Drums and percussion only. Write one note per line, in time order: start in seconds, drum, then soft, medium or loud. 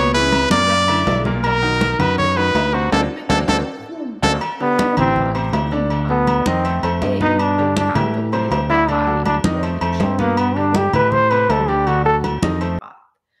0.14 high conga soft
0.32 high conga medium
0.32 low timbale medium
0.32 low agogo loud
0.51 high conga loud
0.70 high conga soft
0.70 low agogo medium
0.88 high conga soft
0.88 low agogo loud
1.07 high conga medium
1.07 low timbale medium
1.07 low agogo medium
1.25 high conga medium
1.44 high conga soft
1.44 low agogo loud
1.63 high conga soft
1.81 high conga loud
1.81 low timbale medium
1.81 low agogo medium
2.00 high conga soft
2.00 low conga medium
2.00 low agogo loud
2.18 high conga soft
2.18 low conga medium
2.37 high conga soft
2.37 low agogo medium
2.55 high conga soft
2.55 low timbale medium
2.55 low agogo loud
2.74 high conga soft
2.92 high conga medium
2.92 high timbale loud
3.30 high conga loud
3.30 high timbale loud
3.48 high conga loud
3.48 high timbale loud
4.23 high conga loud
4.23 high timbale loud
4.41 high conga soft
4.41 low agogo loud
4.60 high conga soft
4.79 high conga loud
4.79 low timbale medium
4.79 low agogo medium
4.97 high conga soft
4.97 low conga medium
4.97 low agogo loud
5.16 high conga soft
5.16 low conga medium
5.35 high conga soft
5.35 low agogo medium
5.53 high conga soft
5.53 low timbale medium
5.53 low agogo loud
5.71 high conga soft
5.90 high conga soft
5.90 low agogo medium
6.09 high conga soft
6.27 high conga medium
6.27 low timbale medium
6.27 low agogo loud
6.46 high conga loud
6.65 high conga soft
6.65 low agogo medium
6.83 high conga soft
6.83 low agogo loud
7.02 high conga medium
7.02 low timbale medium
7.02 low agogo medium
7.21 high conga medium
7.39 high conga soft
7.39 low agogo loud
7.58 high conga soft
7.77 high conga loud
7.77 low timbale medium
7.77 low agogo medium
7.95 high conga soft
7.95 low conga medium
7.95 low agogo loud
8.14 high conga soft
8.32 high conga soft
8.32 low agogo medium
8.51 high conga soft
8.51 low timbale medium
8.51 low agogo loud
8.70 high conga soft
8.88 high conga soft
8.88 low agogo medium
9.07 high conga soft
9.26 high conga medium
9.26 low timbale medium
9.26 low agogo loud
9.44 high conga loud
9.63 high conga soft
9.63 low agogo medium
9.81 high conga soft
9.81 low agogo loud
10.00 high conga medium
10.00 low timbale medium
10.00 low agogo medium
10.19 high conga medium
10.37 high conga soft
10.37 low agogo loud
10.56 high conga soft
10.75 high conga medium
10.75 low timbale medium
10.75 low agogo medium
10.93 high conga soft
10.93 low conga medium
10.93 low agogo loud
11.12 high conga soft
11.12 low conga medium
11.31 high conga soft
11.31 low agogo medium
11.50 high conga soft
11.50 low timbale medium
11.50 low agogo loud
11.68 high conga soft
11.87 high conga soft
11.87 low agogo medium
12.05 high conga soft
12.24 high conga medium
12.24 low timbale medium
12.24 low agogo loud
12.43 high conga loud
12.61 high conga soft
12.61 low agogo medium